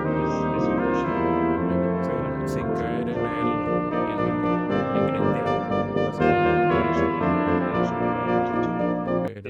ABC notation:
X:1
M:3/4
L:1/16
Q:1/4=117
K:Bb
V:1 name="Trumpet"
c4 c8 | c8- c2 z2 | d2 d2 d2 d2 d2 d2 | d2 d2 d2 d2 d2 d2 |
c2 c2 ^c2 c2 =c2 c2 | d2 d2 d2 d2 d2 d2 |]
V:2 name="Flugelhorn"
E6 F2 =E4 | A,8 F3 z | D6 E2 D4 | C4 B,4 z4 |
F4 =E4 D3 C | B,8- B,2 z2 |]
V:3 name="French horn"
C4 B,4 B,4 | C8- C2 z2 | B,2 B,2 B,2 B,2 B,2 B,2 | B,2 B,2 B,2 B,2 B,2 B,2 |
B,2 B,2 B,2 B,2 A,2 A,2 | B,2 B,2 F2 E2 D2 C2 |]
V:4 name="Trombone" clef=bass
E,2 G,2 F,2 E,2 G,4 | F,4 F,2 G,2 A,2 B,2 | F,2 F,2 F,2 F,2 F,2 F,2 | G,2 G,2 G,2 G,2 G,2 G,2 |
G,2 G,2 G,2 G,2 F,2 F,2 | F,2 F,2 F,2 F,2 F,2 F,2 |]
V:5 name="Tuba" clef=bass
E,,4 C,,4 =E,,4 | F,,4 D,,4 E,,4 | B,,,2 B,,,2 B,,,2 B,,,2 B,,,2 B,,,2 | G,,,2 G,,,2 G,,,2 G,,,2 G,,,2 G,,,2 |
E,,2 E,,2 =E,,2 E,,2 F,,2 F,,2 | B,,,2 B,,,2 B,,,2 B,,,2 B,,,2 B,,,2 |]